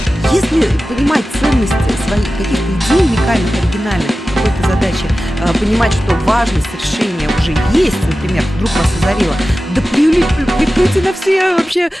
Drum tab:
RD |xxxxx-x-x-x-xxx-|xxx-x-x-xxx-----|xxxxx-x-x-x-xxx-|xxx-x-x-xxx-x-x-|
HH |----------------|--------------o-|----------------|----------------|
SD |----ooo----oo-oo|----ooo----o---o|----ooo----oo-oo|----oo-----oooo-|
BD |o-o----o--------|o-oo---o--------|o-o----o--------|o-oo---o-------o|

RD |xxxxx-x-x-x-xxx-|xxx-x-x-xxx-----|xxxxx-x-x-x-xxx-|xxxxxxx-x-xxxxxx|
HH |----------------|--------------o-|----------------|----------------|
SD |----ooo----oo-oo|----ooo----o---o|----ooo----oo-oo|--ooooooo-----o-|
BD |o-o----o--------|o-oo---o--------|o-o----o--------|o---------------|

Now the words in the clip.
Если понимать ценность своих каких-то идей уникальных, оригинальных, и в какой-то задаче э, понимать, что важность решения уже есть, например, вдруг вас озарило, да плюйте, плюйте на все вообще.